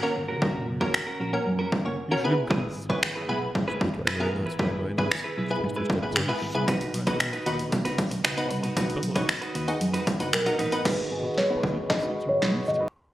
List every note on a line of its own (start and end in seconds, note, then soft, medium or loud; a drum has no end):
0.02 0.44 A#3 loud
0.02 0.44 C#4 medium
0.02 0.45 F#4 medium
0.02 0.45 A#4 loud
0.02 muted clean electric guitar stroke soft
0.16 0.33 G1 medium
0.16 muted clean electric guitar stroke soft
0.28 0.40 C#4 soft
0.28 0.40 F#4 medium
0.28 0.40 A#4 medium
0.41 0.59 F#1 loud
0.41 0.66 C#4 medium
0.41 0.66 F#4 medium
0.41 0.66 A#4 loud
0.41 kick loud
0.68 0.85 F#1 medium
0.68 muted clean electric guitar stroke soft
0.81 1.09 A#3 medium
0.81 1.09 C#4 medium
0.81 0.93 C#4 medium
0.81 1.09 F#4 medium
0.81 0.93 F#4 medium
0.81 0.92 A#4 medium
0.81 1.09 A#4 loud
0.81 kick medium
0.94 finger snap loud
0.94 muted clean electric guitar stroke soft
1.07 1.19 C#4 soft
1.07 1.19 F#4 medium
1.07 1.18 A#4 medium
1.20 1.37 A#1 medium
1.20 1.34 C#4 medium
1.20 1.33 F#4 medium
1.20 1.32 A#4 medium
1.33 1.61 A#3 medium
1.33 1.61 C#4 medium
1.33 1.61 F#4 medium
1.33 1.61 A#4 medium
1.33 muted clean electric guitar stroke soft
1.46 1.63 F#2 medium
1.46 muted clean electric guitar stroke soft
1.59 1.71 C#4 medium
1.59 1.71 F#4 medium
1.59 1.72 A#4 medium
1.72 muted clean electric guitar stroke soft
1.72 kick medium
1.85 1.94 F#1 medium
1.85 1.99 A#3 medium
1.85 1.99 C#4 medium
1.85 1.99 F#4 medium
1.85 1.99 C#5 medium
1.85 muted clean electric guitar stroke soft
2.11 2.24 A#3 medium
2.11 2.24 C#4 medium
2.11 2.25 F#4 medium
2.11 2.25 A#4 loud
2.24 2.77 B3 medium
2.24 2.77 E4 medium
2.24 2.77 G#4 medium
2.24 2.77 B4 loud
2.50 2.67 G#1 loud
2.50 2.74 E4 medium
2.50 2.75 G#4 medium
2.50 2.75 B4 medium
2.50 kick loud
2.76 2.93 G#1 medium
2.76 muted clean electric guitar stroke soft
2.89 3.11 B3 loud
2.89 3.11 E4 medium
2.89 3.01 E4 soft
2.89 3.11 G#4 medium
2.89 3.01 G#4 medium
2.89 3.01 B4 medium
2.89 3.11 C#5 loud
2.89 kick medium
3.03 finger snap loud
3.03 muted clean electric guitar stroke soft
3.16 3.27 E4 medium
3.16 3.27 G#4 medium
3.16 3.27 B4 medium
3.29 3.46 B1 medium
3.29 3.77 B3 medium
3.29 3.43 E4 medium
3.29 3.78 E4 medium
3.29 3.78 G#4 medium
3.29 3.42 G#4 medium
3.29 3.78 B4 loud
3.29 3.41 B4 medium
3.42 muted clean electric guitar stroke soft
3.55 3.72 G#2 loud
3.55 muted clean electric guitar stroke soft
3.55 kick medium
3.68 3.80 E4 medium
3.68 3.80 G#4 medium
3.68 3.81 B4 medium
3.81 muted clean electric guitar stroke soft
3.81 kick medium
3.94 4.07 G#1 medium
3.94 muted clean electric guitar stroke soft
4.07 4.24 B1 medium
4.07 4.21 E4 medium
4.07 4.20 G#4 medium
4.07 4.19 B4 medium
4.07 finger snap loud
4.20 4.62 B3 loud
4.20 4.62 E4 medium
4.20 4.62 G#4 medium
4.20 4.62 A#4 loud
4.20 muted clean electric guitar stroke soft
4.33 4.50 A1 medium
4.33 muted clean electric guitar stroke soft
4.46 4.58 E4 soft
4.46 4.58 G#4 medium
4.46 4.57 B4 medium
4.59 4.76 G#1 medium
4.59 4.83 E4 medium
4.59 4.84 G#4 medium
4.59 4.84 B4 medium
4.59 kick loud
4.85 5.02 G#1 medium
4.85 muted clean electric guitar stroke soft
4.98 5.26 B3 loud
4.98 5.26 E4 medium
4.98 5.10 E4 medium
4.98 5.26 G#4 medium
4.98 5.10 G#4 medium
4.98 5.10 B4 medium
4.98 5.26 B4 loud
4.98 kick medium
5.11 finger snap loud
5.11 muted clean electric guitar stroke soft
5.24 5.36 E4 medium
5.24 5.36 G#4 medium
5.24 5.36 B4 medium
5.37 5.54 B1 medium
5.37 5.52 E4 medium
5.37 5.50 G#4 medium
5.37 5.49 B4 medium
5.50 5.78 B3 medium
5.50 5.78 E4 medium
5.50 5.78 G#4 medium
5.50 5.79 B4 medium
5.50 muted clean electric guitar stroke soft
5.63 5.80 G#2 loud
5.63 muted clean electric guitar stroke soft
5.76 5.88 E4 medium
5.76 5.89 G#4 medium
5.76 5.89 B4 medium
5.90 muted clean electric guitar stroke soft
5.90 kick medium
6.02 6.11 G#1 medium
6.02 6.17 B3 medium
6.02 6.17 E4 medium
6.02 6.17 G#4 medium
6.02 6.17 B4 medium
6.02 muted clean electric guitar stroke soft
6.16 6.24 G#2 loud
6.16 finger snap loud
6.16 muted clean electric guitar stroke soft
6.28 6.43 B3 medium
6.28 6.43 E4 medium
6.28 6.40 E4 medium
6.28 6.43 G#4 medium
6.28 6.41 G#4 medium
6.28 6.41 B4 medium
6.28 6.43 B4 loud
6.42 6.50 G#1 loud
6.42 muted clean electric guitar stroke soft
6.55 6.63 C2 medium
6.55 6.68 B3 medium
6.55 6.68 E4 medium
6.55 6.68 G#4 medium
6.55 6.68 B4 loud
6.55 muted clean electric guitar stroke medium
6.68 6.92 D#4 medium
6.68 6.92 F#4 medium
6.68 6.93 B4 medium
6.68 kick loud
6.68 closed hi-hat medium
6.81 closed hi-hat soft
6.94 7.11 B1 medium
6.94 muted clean electric guitar stroke soft
6.94 closed hi-hat medium
7.07 7.28 B3 loud
7.07 7.28 D#4 medium
7.07 7.19 D#4 medium
7.07 7.28 F#4 medium
7.07 7.19 F#4 medium
7.07 7.18 B4 medium
7.07 7.28 B4 loud
7.07 kick medium
7.07 closed hi-hat medium
7.20 finger snap loud
7.20 muted clean electric guitar stroke soft
7.20 closed hi-hat medium
7.33 7.45 D#4 medium
7.33 7.45 F#4 medium
7.33 7.44 B4 medium
7.33 closed hi-hat soft
7.46 7.63 D#2 medium
7.46 7.95 B3 medium
7.46 7.61 D#4 medium
7.46 7.95 D#4 medium
7.46 7.95 F#4 medium
7.46 7.59 F#4 medium
7.46 7.95 B4 loud
7.46 7.58 B4 medium
7.46 closed hi-hat medium
7.59 muted clean electric guitar stroke soft
7.59 closed hi-hat medium
7.72 7.89 B2 loud
7.72 muted clean electric guitar stroke soft
7.72 kick medium
7.72 closed hi-hat medium
7.85 7.97 D#4 medium
7.85 7.98 F#4 medium
7.85 7.98 B4 medium
7.85 closed hi-hat medium
7.98 muted clean electric guitar stroke soft
7.98 kick medium
7.98 closed hi-hat medium
8.11 8.20 B1 medium
8.11 muted clean electric guitar stroke medium
8.11 closed hi-hat medium
8.24 8.41 C#2 loud
8.24 8.39 D#4 medium
8.24 8.37 F#4 medium
8.24 8.36 B4 medium
8.24 finger snap loud
8.24 closed hi-hat medium
8.37 8.79 B3 loud
8.37 8.79 D#4 medium
8.37 8.79 F#4 medium
8.37 8.79 B4 loud
8.37 muted clean electric guitar stroke soft
8.37 closed hi-hat medium
8.50 8.67 C2 medium
8.50 muted clean electric guitar stroke soft
8.50 closed hi-hat medium
8.63 8.75 D#4 soft
8.63 8.75 F#4 medium
8.63 8.75 B4 medium
8.63 closed hi-hat medium
8.76 8.93 B1 loud
8.76 9.00 D#4 medium
8.76 9.01 F#4 medium
8.76 9.01 B4 loud
8.76 kick loud
8.76 closed hi-hat medium
8.90 closed hi-hat soft
9.03 9.19 B1 medium
9.03 closed hi-hat medium
9.15 9.43 B3 loud
9.15 9.44 D#4 medium
9.15 9.27 D#4 medium
9.15 9.44 F#4 medium
9.15 9.27 F#4 medium
9.15 9.27 B4 medium
9.15 9.44 C#5 loud
9.15 kick medium
9.15 closed hi-hat medium
9.29 finger snap loud
9.29 muted clean electric guitar stroke soft
9.29 closed hi-hat medium
9.41 9.53 D#4 soft
9.41 9.53 F#4 medium
9.41 9.53 B4 medium
9.41 closed hi-hat soft
9.54 9.72 D#2 medium
9.54 9.69 D#4 medium
9.54 9.67 F#4 medium
9.54 9.66 B4 medium
9.54 closed hi-hat medium
9.68 9.96 B3 medium
9.68 9.96 D#4 medium
9.68 9.96 F#4 medium
9.68 9.96 G#4 medium
9.68 muted clean electric guitar stroke soft
9.68 closed hi-hat medium
9.81 9.98 F#2 medium
9.81 muted clean electric guitar stroke soft
9.81 closed hi-hat medium
9.94 10.05 D#4 medium
9.94 10.06 F#4 medium
9.94 10.07 B4 medium
9.94 closed hi-hat medium
10.07 muted clean electric guitar stroke soft
10.07 kick medium
10.07 closed hi-hat medium
10.20 10.29 F#1 medium
10.20 10.34 B3 medium
10.20 10.34 D#4 medium
10.20 10.34 F#4 medium
10.20 10.34 B4 medium
10.20 muted clean electric guitar stroke soft
10.20 closed hi-hat medium
10.33 10.50 B1 medium
10.33 10.82 A#4 medium
10.33 finger snap loud
10.33 closed hi-hat medium
10.46 10.60 B3 medium
10.46 10.60 D#4 medium
10.46 10.60 F#4 medium
10.46 10.60 A#4 loud
10.46 muted clean electric guitar stroke soft
10.46 closed hi-hat medium
10.59 10.68 A1 medium
10.59 10.74 D#4 medium
10.59 10.72 F#4 medium
10.59 10.71 B4 medium
10.59 closed hi-hat medium
10.72 10.84 B3 medium
10.72 10.84 D#4 medium
10.72 10.84 F#4 medium
10.72 10.85 B4 loud
10.72 muted clean electric guitar stroke soft
10.72 closed hi-hat medium
10.85 11.02 G#1 loud
10.85 12.88 G#3 medium
10.85 10.99 B3 medium
10.85 11.09 D#4 medium
10.85 10.99 D#4 medium
10.85 10.99 F#4 medium
10.85 12.88 F#4 medium
10.85 11.10 F#4 medium
10.85 10.99 G#4 medium
10.85 11.39 B4 medium
10.85 12.88 B4 medium
10.85 11.10 B4 medium
10.85 kick loud
10.85 snare medium
10.85 crash medium
11.11 11.28 G#1 loud
11.11 11.32 B3 medium
11.11 11.32 D#4 medium
11.11 11.32 F#4 medium
11.11 11.32 G#4 medium
11.24 11.36 D#4 medium
11.24 11.36 F#4 medium
11.24 11.36 B4 medium
11.37 11.91 C#5 medium
11.37 muted clean electric guitar stroke soft
11.37 snare medium
11.50 11.71 B3 medium
11.50 11.71 D#4 medium
11.50 11.62 D#4 medium
11.50 11.71 F#4 medium
11.50 11.62 F#4 medium
11.50 11.62 B4 medium
11.50 11.72 B4 medium
11.63 11.80 D#2 medium
11.63 11.78 D#4 medium
11.63 11.76 F#4 medium
11.63 11.75 B4 medium
11.63 kick medium
11.76 muted clean electric guitar stroke soft
11.89 12.06 G#2 loud
11.89 12.45 B3 medium
11.89 12.45 D#4 medium
11.89 12.45 F#4 medium
11.89 12.45 G#4 medium
11.89 12.30 D#5 loud
11.89 muted clean electric guitar stroke soft
11.89 kick medium
11.89 snare medium
12.02 12.14 D#4 medium
12.02 12.15 F#4 medium
12.02 12.15 B4 medium
12.16 muted clean electric guitar stroke soft
12.29 12.37 G#1 medium
12.29 12.65 C#5 loud
12.29 muted clean electric guitar stroke medium
12.42 12.59 B1 medium
12.42 12.56 D#4 medium
12.42 12.55 F#4 medium
12.42 12.54 B4 medium
12.42 snare medium
12.55 muted clean electric guitar stroke soft
12.68 12.85 G1 medium
12.68 12.88 D#5 loud
12.68 muted clean electric guitar stroke soft
12.81 12.88 D#4 soft
12.81 12.88 F#4 medium
12.81 12.88 B4 medium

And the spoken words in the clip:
ich dachte, ja gut, wie schlimm kann es denn werden? Spielt Ryan Reynolds, Ryan Reynolds, Strich, Strich, Deadpool. Natürlich spielt Ryan Reynolds Ryan Reynolds, was noch viel besser ist, es gibt ja, also da kommt ja quasi aus der Zukunft